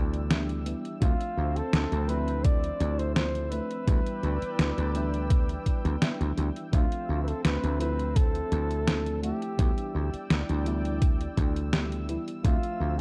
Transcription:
Already playing: D2 E3 G3 B3 D4 E4 D5 G5 E6
0.14 closed hi-hat
0.30 E3 G3 B3 D4 E4, snare, closed hi-hat
0.49 closed hi-hat
0.65 E3 G3 B3 D4 E4, closed hi-hat
0.85 closed hi-hat
1.00 D2 F3 A3 C4 D4 F4 E5, kick, closed hi-hat
1.21 closed hi-hat
1.37 D2
1.56 A4, closed hi-hat
1.73 D2, snare, closed hi-hat
1.92 D2, closed hi-hat
2.07 F3 A3 C4 D4 E4 B4, closed hi-hat
2.28 closed hi-hat
2.44 D5, kick, closed hi-hat
2.64 closed hi-hat
2.80 D2, closed hi-hat
2.99 C5, closed hi-hat
3.15 F3 A3 C4 D4 E4 C5, snare, closed hi-hat
3.35 closed hi-hat
3.51 F3 A3 C4 D4 E4 B4, closed hi-hat
3.71 closed hi-hat
3.86 D2 E3 G3 B3 D4 E4 D5 G5 E6, kick, closed hi-hat
4.06 closed hi-hat
4.23 D2, closed hi-hat
4.42 muted slap bass stroke, closed hi-hat
4.59 D2, snare, closed hi-hat
4.78 D2, closed hi-hat
4.93 E3 G3 B3 D4 E4, closed hi-hat
5.14 closed hi-hat
5.30 kick, closed hi-hat
5.49 closed hi-hat
5.66 kick, closed hi-hat
5.85 D2, closed hi-hat
6.01 E3 G3 B3 D4 E4, snare, closed hi-hat
6.21 D2, closed hi-hat
6.37 D2 E3 G3 B3 D4 E4, closed hi-hat
6.56 closed hi-hat
6.71 D2 F3 A3 C4 D4 F4 E5 E6, kick, closed hi-hat
6.92 closed hi-hat
7.09 D2
7.23 B4
7.28 A4, closed hi-hat
7.45 D2 B4, snare, closed hi-hat
7.63 D2, closed hi-hat
7.79 F3 A3 C4 D4 E4 B4, closed hi-hat
7.99 closed hi-hat
8.16 A4, kick, closed hi-hat
8.35 closed hi-hat
8.52 D2, closed hi-hat
8.71 closed hi-hat
8.87 F3 A3 C4 D4 E4, snare, closed hi-hat
9.06 closed hi-hat
9.22 F3 A3 C4 D4 E4 G4, closed hi-hat
9.42 closed hi-hat
9.57 D2 E3 G3 B3 D4 E4 D5 G5, kick, closed hi-hat
9.78 closed hi-hat
9.95 D2
10.14 muted slap bass stroke, closed hi-hat
10.30 D2, snare, closed hi-hat
10.49 D2, closed hi-hat
10.64 E3 G3 B3 D4 E4, closed hi-hat
10.85 closed hi-hat
11.02 kick, closed hi-hat
11.21 closed hi-hat
11.37 D2, kick, closed hi-hat
11.56 closed hi-hat
11.72 E3 G3 B3 D4 E4, snare, closed hi-hat
11.92 closed hi-hat
12.08 E3 G3 B3 D4 E4, closed hi-hat
12.28 closed hi-hat
12.43 D2 F3 A3 C4 D4 F4 E5, kick, closed hi-hat
12.63 closed hi-hat
12.80 D2

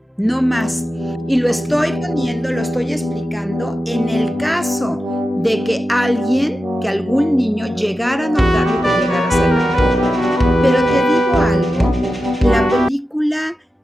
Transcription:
0.24 E2
0.49 G3 B3
0.96 G3 B3
1.43 G3 B3
1.87 G3 B3
2.07 G3 B3
2.53 G3 B3
3.00 G3 B3
3.47 G3 B3
3.90 G3 B3
4.10 G3 B3
4.31 G2
4.56 G3 B3
5.03 G3 B3
5.50 G3 B3
5.94 G3 B3
6.13 G3 B3
6.34 F#2
6.61 F#3 A#3
7.06 F#3 A#3
7.52 F#3 A#3
7.98 F#3 A#3
8.18 F#3 A#3
8.36 E2 G3 B3 F#4, kick
8.64 G3 B3 E4 G4, snare
8.83 B1 G3 B3 B4 D5
8.87 snare
9.00 B4, snare
9.04 D5
9.09 G3 B3 A#4 C#5, snare
9.29 E2 B3 G4 B4, kick, snare
9.33 G3
9.51 A#4
9.56 G3 B3 F#4, snare
9.69 snare
9.74 B1 B3 G4 B4
9.78 G3, kick
9.89 snare
9.97 B3 G4
10.01 G3 E4, snare
10.12 F#4, snare
10.20 G3 B3 D4, snare
10.30 snare
10.37 E2 G3 G4 B4, kick
10.42 B3
10.66 G3 B3, snare
10.86 B1 G3 B3, snare
11.11 G3 B3, snare
11.32 E2 G3 B3, kick, snare
11.58 G3 B3, snare
11.72 snare
11.77 B1 G3, kick
11.82 B3
11.92 snare
12.02 G3 B3, snare
12.12 snare
12.23 G3 B3, snare
12.32 snare
12.41 G2 G3 B3, kick
12.45 D4 F#4
12.68 G3 B3 E4 G4, snare

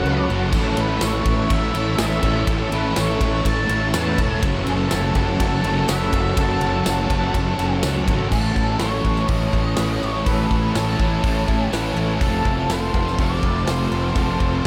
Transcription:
Already playing: C#5 F#5 A5 E6
0.03 C#2 F#2 C#3 F#3 C#4 F#4 A4 B4
0.28 F#1 C#3 F#3 F#4 A4
0.32 C#4
0.52 A1 A2 E3 A3 C#4 E4 A4 C#5 E5 E6, kick, crash
0.76 A1 A2 E3 A3 A4, ride
0.80 B4
1.01 A1 A3 C#4 E4 A4 C#5, snare, ride, tambourine
1.25 A1 E3 A3 B4, kick, ride
1.50 A1 E5, kick, ride
1.74 A1 E3 A3 C#4 E4 A4, ride
1.98 A1 A2 E3 A3 C#4 E4 A4 B4 E5, snare, ride, tambourine
2.11 snare
2.22 A1 E3 A3 C#4 E4 A4, kick, ride
2.47 A1 A2 E3 A3 C#4 E4 A4, kick, ride
2.71 A1 A2 E3 A3 A4 B4, ride
2.96 A1 A3 C#4 E4 A4, snare, ride, tambourine
3.01 C#5
3.20 A1 E3 A3 B4, kick, ride
3.45 A1 A5, kick, ride
3.69 A1 E3 A3 C#4 E4 A4, ride
3.93 E2 A2 E3 A3 C#4 E4 B4, snare, ride, tambourine
3.97 A4 A5
4.18 E1 E3 A3 C#4 E4 A4, kick, ride
4.30 G#5
4.41 F#1 F#2 C#3 F#3 C#4 F#4 A4 F#5 A5, kick, ride
4.46 A4
4.67 F#1 F#2 C#3 F#3 A4, ride
4.91 F#1 F#3 C#4 F#4 A4, snare, ride, tambourine
5.15 F#1 C#3 F#3 B4, kick, ride
5.40 F#1 A4, kick, ride
5.63 F#1 C#3 F#3 C#4 F#4 A4, ride
5.88 F#1 F#2 C#3 F#3 C#4 F#4 A4 B4 E5, snare, ride, tambourine
6.02 snare
6.12 F#1 C#3 F#3 C#4 F#4 A4, kick, ride
6.36 F#1 F#2 C#3 F#3 C#4 F#4 A4, kick, ride
6.41 A4
6.61 F#1 F#2 C#3 F#3 A4, ride
6.86 F#1 F#3 C#4 F#4 A4, snare, ride, tambourine
7.10 F#1 C#3 F#3 B4, kick, ride
7.34 F#1, kick, ride
7.59 F#1 C#3 F#3 C#4 F#4 A4, snare, ride
7.82 C#2 F#2 C#3 F#3 C#4 F#4 B4, snare, ride, tambourine
7.87 A4
8.08 G#1 C#3 F#3 C#4 F#4 A4, kick, ride
8.31 A1 A2 E3 A3 C#4 A4 C#5 G#5 A5, kick, crash
8.35 E4
8.56 A1 A4, kick
8.79 A1 A2 E3 A3 C#5, snare, open hi-hat
9.05 A1 E3 A3 B4, kick
9.16 snare
9.27 A1 A2 E3 A3 D#5, kick, open hi-hat
9.31 C#4 E4
9.53 A1 A4, kick
9.77 A1 A2 E3 A3 B4, snare, open hi-hat
10.00 A1 A4 C#5
10.25 A1 A2 E3 A3 A4 B4, kick, open hi-hat
10.29 C#4 E4
10.51 A1 A4, kick
10.74 A1 A2 E3 A3 A4, snare, open hi-hat
10.99 A1 E3 A3 B4, kick
11.23 A1 A2 E3 A3 C#4 E4, kick, open hi-hat
11.48 A1 A4, kick
11.71 A1 A2 E3 A3 B4, snare, open hi-hat
11.96 A1 A4
12.20 F1 F2 C3 F3 A3 C4 A4 F5 E6, kick, open hi-hat
12.24 F4
12.45 F1 A4, kick
12.69 F1 F2 C3 F3 C5, snare, open hi-hat
12.94 F1 C3 F3 B4, kick
13.07 snare
13.18 F1 F2 C3 F3 A3 C4 F4 D5, kick, open hi-hat
13.43 F1 A4, kick
13.66 F1 F2 C3 F3 B4 C5, snare, open hi-hat
13.91 F1 A4
14.14 F1 F2 C3 F3 A3 C4 A4 C5 D6, kick, open hi-hat
14.19 F4
14.40 F1 A4, kick

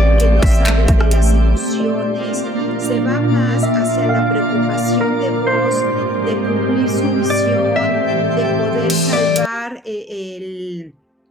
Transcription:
Already playing: A1 A3 C4 G4 C5 D5
0.20 closed hi-hat
0.42 A1 E5, kick, closed hi-hat
0.66 clap, closed hi-hat
0.88 A1, kick, closed hi-hat
1.01 cross-stick
1.11 closed hi-hat
1.57 A#2 A#3 D4 F4 D5
1.80 D5
3.63 E5
4.09 F5
5.00 A#4
5.24 G#2 G#3 C4 G4 A#4 C5
5.47 C5
7.07 A2 E3 A3 A4 C5
7.30 D5
7.76 E5
8.90 A#3 D4 F4 D5, closed hi-hat, crash
9.13 D5
9.36 closed hi-hat

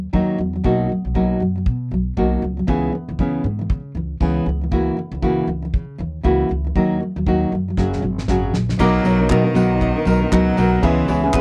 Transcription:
Already playing: F#3
0.13 D#2 D#3 F#3 A#3 D#4 F#4, kick
0.38 E2 D#3 F#3
0.53 D#3 F#3
0.64 B1 B2 F#3 A#3 D#4 F#4, kick
0.89 B2 F#3
1.05 B1 B2 F#3
1.14 B2 F#3 A#3 D#4 F#4, kick
1.40 F#2 B2 F#3
1.56 B2 F#3
1.66 B2, kick
1.91 B1 B2 F#3
2.17 B1 B2 F#3 A#3 D#4 F#4, kick
2.42 C#2 B2 F#3
2.57 B2 F#3
2.67 C#2 C#3 E3 B3 C#4 G#4, kick
2.92 C#3 E3
3.08 C#2 C#3 E3
3.19 C#3 E3 B3 C#4 G#4, kick
3.44 G#2 C#3 E3
3.59 C#3 E3
3.70 C#3, kick
3.95 C#2 C#3 E3
4.20 C#2 C#3 E3 B3 C#4 G#4, kick
4.46 C#2 C#3 E3
4.61 C#3 E3
4.71 C#3 E3 A#3 E4 F#4, kick
4.97 C#3 E3
5.11 C#2 C#3 E3
5.22 C#3 E3 A#3 E4 F#4, kick
5.47 C#2 C#3 E3
5.62 C#3 E3
5.74 C#3, kick
5.98 D#2 C#3 E3
6.23 C#2 C#3 E3 A#3 E4 F#4, kick
6.49 C#2 C#3 E3
6.64 C#3 E3
6.75 D#2 D#3 F#3 A#3 D#4 F#4, kick
7.00 D#3 F#3
7.16 D#2 D#3 F#3
7.26 D#3 F#3 A#3 D#4 F#4, kick
7.52 F#2 D#3 F#3
7.68 D#3 F#3
7.77 F#1 F#2 C#3 F#3 C#4 F#4 G#4, kick, snare
7.93 snare
8.02 G#1 F#2 C#3 F#3
8.18 snare
8.28 G#1 F#2 C#3 F#3 C#4 F#4 G#4, kick, snare
8.54 A#1 F#2 C#3 F#3, snare
8.69 F#2 C#3 F#3, snare
8.78 B1 B2 F#3 A#3 B3 D#4 F#4 A#4 D#5, kick, crash
9.04 B1 F#3 B3 D#4 F#4 A#4 C#5, tambourine
9.19 B3 D#4 A#4
9.30 B2 D#3 F#3 B3 D#4 A#4, kick, clap
9.44 B3 D#4 A#4
9.54 B1 F#3 B3 D#4 A#4 F#5, tambourine
9.81 D#4, kick
9.96 B3 D#4 A#4
10.05 B1 F#3 B3 D#4 A#4, tambourine
10.21 B3 D#4 A#4
10.32 C#2 B2 F#3 B3 D#4 A#4 F#5, kick, clap
10.56 B1 F#3 B3 D#4 F#4 A#4 F#5, tambourine
10.82 C#2 C#3 E3 G#3 B3 C#4 G#4 B4 E5, kick
11.07 C#2 E3 B3 C#4 E4 G#4 B4 C#5, tambourine
11.23 B3 C#4 G#4
11.33 C#3 E3 B3 C#4 G#4 B4, kick, clap

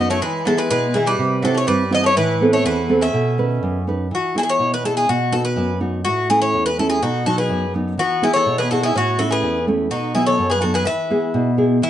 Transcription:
Already playing: F#2 B3 D#5
0.00 D#4 F#4
0.10 A3 C#5
0.22 E3 G#3 B4
0.45 F#3 B3 E4 G#4 A4
0.57 G#3 B4
0.70 B2 G#3 B4
0.94 E3 B3 E4 G#4
1.06 G3 B4
1.19 C3
1.42 F#3 C4 E4 G4 A4
1.54 A3 C#5
1.67 G2 G3 B4
1.90 B3 C4 E4 G4
1.95 D#5
2.04 A3 C#5
2.16 A2 E3 B4
2.41 B3 C4 A4
2.53 A3 C#5
2.64 E2 E3 B4
2.89 B3 C4 A4
3.01 C#4 E5
3.14 B2
3.38 D#3 C#4 B4
3.63 F#2
3.87 C#4 D#4 B4
4.11 E3 F#4
4.35 B3 E4 G#4
4.39 G#4 A4
4.49 C#5
4.59 B2
4.74 B4
4.84 B3 E4 G#4 A4
4.97 G#4
5.09 B2 F#4
5.32 B3 D#4 F#4 A4
5.45 B4
5.56 F#2
5.80 B3 D#4 F#4
6.05 A2 F#4
6.30 A3 C#4 E4 G#4
6.42 C#5
6.54 E2
6.66 B4
6.78 A3 C#4 E4 A4
6.90 G#4
7.02 B2 D#4 F#4
7.26 F#3 B3 D#4 F#4 A4
7.38 G#4 B4
7.49 F#2
7.74 F#3 B3 D#4
7.98 E3 B3 F#4
8.22 B3 E4 G#4
8.34 A4 C#5
8.46 B2
8.58 G#4 B4
8.71 B3 E4 F#4 G#4 A4
8.83 E4 G#4
8.95 A2 C#4 F#4
9.19 A3 C#4 E4 F#4 A4
9.31 G#4 B4
9.43 E2
9.67 A3 C#4 E4
9.90 B2 D#4 F#4
10.15 F#3 B3 D#4 E4 G#4
10.26 A4 C#5
10.39 F#2
10.50 G#4 B4
10.61 F#3 B3 D#4 F#4 A4
10.74 G#4 B4
10.85 E3 B4 E5
11.10 B3 E4 G#4
11.34 B2
11.57 B3 E4 G#4
11.82 E3 E4

